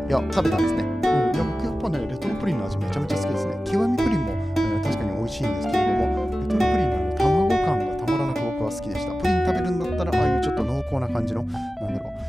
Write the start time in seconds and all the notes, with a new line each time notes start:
Already playing: D2 D4
0.18 G3
0.32 A3
0.45 E4, muted nylon-string guitar stroke
0.52 F#4
0.58 E4
0.77 D4
1.03 F#4
1.34 D2 E4
1.94 D4
2.22 D2 D4
2.52 E2
2.81 F#2
3.10 G2 D4
3.69 G4
3.98 E4, muted nylon-string guitar stroke
4.27 D4
4.56 E4
4.85 D2 D4
5.43 A3 D4
5.72 F#4, muted nylon-string guitar stroke
6.02 D4
6.32 A3
6.60 B2 F#4
6.92 D4
7.20 G4
7.50 D3 F#4
7.80 D4
8.08 E4
8.36 B2 D4
8.67 B3
8.95 D4
9.24 D3 F#4
9.55 B3
9.84 B3
10.12 A2 F#4
10.43 E4